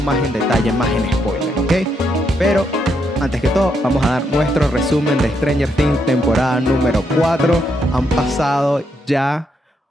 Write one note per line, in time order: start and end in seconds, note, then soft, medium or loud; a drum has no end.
0.00 0.18 G#1 loud
0.00 3.41 G#3 medium
0.00 0.81 B3 medium
0.00 0.81 F#4 medium
0.00 0.81 A#4 medium
0.11 0.25 G#3 medium
0.11 0.25 B3 medium
0.11 0.18 C#4 medium
0.11 0.25 F#4 medium
0.11 0.26 A#4 medium
0.11 closed hi-hat medium
0.24 muted clean electric guitar stroke soft
0.24 closed hi-hat medium
0.24 muted conga soft
0.24 low conga medium
0.40 0.83 G#3 medium
0.40 0.83 B3 medium
0.40 0.48 D#4 medium
0.40 0.83 F#4 medium
0.40 0.82 G#4 loud
0.40 closed hi-hat medium
0.53 0.76 G#1 medium
0.53 kick loud
0.53 snare loud
0.53 clap medium
0.53 high conga medium
0.69 closed hi-hat medium
0.83 1.05 A#1 loud
0.83 1.77 A#3 medium
0.83 3.43 A#3 medium
0.83 0.92 C#4 medium
0.83 1.77 C#4 medium
0.83 3.43 C#4 medium
0.83 1.77 G#4 medium
0.83 1.77 C5 loud
0.83 closed hi-hat medium
0.83 high conga medium
0.99 closed hi-hat medium
1.12 1.34 A#1 loud
1.12 kick loud
1.12 closed hi-hat medium
1.12 muted conga medium
1.28 muted clean electric guitar stroke soft
1.28 closed hi-hat soft
1.41 1.50 D#4 medium
1.41 closed hi-hat medium
1.56 1.67 A#1 loud
1.56 1.64 C#4 medium
1.56 closed hi-hat medium
1.70 kick loud
1.70 snare loud
1.70 clap medium
1.70 high conga medium
1.86 1.93 C#4 medium
1.86 closed hi-hat soft
1.99 2.21 F2 medium
1.99 2.26 A#3 loud
1.99 2.26 C#4 medium
1.99 2.26 G#4 medium
1.99 2.26 C#5 loud
1.99 muted clean electric guitar stroke soft
1.99 closed hi-hat medium
2.15 2.22 D#4 medium
2.15 closed hi-hat medium
2.29 2.51 D#2 loud
2.29 kick loud
2.29 closed hi-hat loud
2.29 muted conga soft
2.44 2.58 A#3 medium
2.44 2.52 C#4 medium
2.44 2.58 C#4 medium
2.44 2.59 G#4 medium
2.44 2.59 C5 medium
2.44 closed hi-hat medium
2.57 muted clean electric guitar stroke soft
2.57 closed hi-hat medium
2.57 muted conga soft
2.57 low conga medium
2.73 3.16 A#3 medium
2.73 3.16 C#4 medium
2.73 2.81 D#4 medium
2.73 3.16 G#4 medium
2.73 3.16 C5 loud
2.73 closed hi-hat medium
2.87 3.09 F2 loud
2.87 kick loud
2.87 snare loud
2.87 clap medium
2.87 high conga medium
3.03 closed hi-hat medium
3.16 3.38 C2 medium
3.16 3.25 C#4 medium
3.16 closed hi-hat medium
3.16 high conga medium
3.32 closed hi-hat medium
3.45 3.67 B1 loud
3.45 5.76 A3 medium
3.45 3.98 B3 medium
3.45 8.08 B3 medium
3.45 3.98 D4 medium
3.45 5.76 D4 medium
3.45 3.98 A4 medium
3.45 3.98 C#5 loud
3.45 kick loud
3.45 closed hi-hat medium
3.45 muted conga medium
3.61 muted clean electric guitar stroke soft
3.61 closed hi-hat soft
3.74 3.83 D4 medium
3.74 closed hi-hat medium
3.90 4.00 B1 loud
3.90 3.97 C#4 medium
3.90 closed hi-hat medium
4.03 kick loud
4.03 snare loud
4.03 clap medium
4.03 high conga medium
4.19 4.26 C#4 medium
4.19 closed hi-hat soft
4.32 4.54 A1 medium
4.32 4.59 B3 medium
4.32 4.59 D4 medium
4.32 4.59 A4 medium
4.32 4.59 E5 loud
4.32 muted clean electric guitar stroke soft
4.32 closed hi-hat medium
4.48 4.56 D4 medium
4.48 closed hi-hat medium
4.61 4.84 B1 loud
4.61 kick loud
4.61 closed hi-hat medium
4.61 muted conga medium
4.77 4.91 B3 medium
4.77 4.85 C#4 medium
4.77 4.91 D4 medium
4.77 4.91 A4 medium
4.77 4.92 C#5 medium
4.77 closed hi-hat medium
4.90 muted clean electric guitar stroke soft
4.90 closed hi-hat medium
4.90 muted conga soft
4.90 low conga medium
5.06 5.49 B3 medium
5.06 5.49 D4 medium
5.06 5.14 D#4 medium
5.06 5.49 A4 medium
5.06 5.49 C#5 loud
5.06 closed hi-hat soft
5.20 5.42 B1 loud
5.20 kick loud
5.20 snare loud
5.20 clap medium
5.20 high conga medium
5.35 closed hi-hat medium
5.49 5.71 D2 loud
5.49 5.58 D4 medium
5.49 closed hi-hat medium
5.49 high conga medium
5.65 closed hi-hat medium
5.78 6.00 C#2 loud
5.78 8.09 C#3 medium
5.78 8.09 E3 medium
5.78 6.31 B3 medium
5.78 6.31 D#4 medium
5.78 6.31 E4 medium
5.78 6.31 C#5 loud
5.78 8.09 D#5 medium
5.78 kick loud
5.78 closed hi-hat medium
5.78 muted conga medium
5.94 muted clean electric guitar stroke soft
5.94 closed hi-hat soft
6.07 6.16 D#4 medium
6.07 closed hi-hat medium
6.23 6.33 C#2 loud
6.23 6.31 C#4 medium
6.23 closed hi-hat medium
6.36 kick loud
6.36 snare loud
6.36 clap medium
6.36 high conga medium
6.52 6.60 C#4 medium
6.52 closed hi-hat soft
6.66 6.88 C#2 loud
6.66 6.92 B3 medium
6.66 6.92 D#4 medium
6.66 6.92 E4 medium
6.66 6.92 F#4 loud
6.66 muted clean electric guitar stroke soft
6.66 closed hi-hat medium
6.81 6.89 D#4 medium
6.81 closed hi-hat medium
6.94 kick loud
6.94 closed hi-hat loud
6.94 muted conga medium
7.10 7.20 C#3 loud
7.10 7.24 B3 medium
7.10 7.18 D#4 medium
7.10 7.24 D#4 medium
7.10 7.25 E4 medium
7.10 7.25 B4 medium
7.10 closed hi-hat soft
7.23 muted clean electric guitar stroke soft
7.23 closed hi-hat medium
7.23 muted conga soft
7.23 low conga medium
7.39 7.50 C#3 medium
7.39 7.82 B3 medium
7.39 7.47 C#4 medium
7.39 7.82 D#4 medium
7.39 7.82 E4 medium
7.39 7.82 C#5 loud
7.39 closed hi-hat medium
7.53 kick loud
7.53 snare medium
7.53 high conga medium
7.69 7.79 B1 medium
7.82 7.94 A#1 loud
7.82 7.91 B3 medium
7.82 mid tom medium
7.82 high conga medium
7.97 8.08 A1 medium
7.97 floor tom medium
8.11 8.38 G#1 loud
8.11 8.38 G#3 medium
8.11 8.39 G#3 medium
8.11 8.38 B3 medium
8.11 8.29 B3 medium
8.11 8.38 F#4 medium
8.11 8.39 F#4 medium
8.11 8.38 A#4 medium
8.11 8.39 A#4 medium
8.11 8.39 B4 medium
8.11 kick medium
8.11 floor tom medium
8.11 crash medium
8.11 muted conga medium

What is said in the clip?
más en detalle, más en spoiler, ¿ok? Pero antes que todo, vamos a dar nuestro resumen de Stranger Things temporada número 4. Han pasado ya,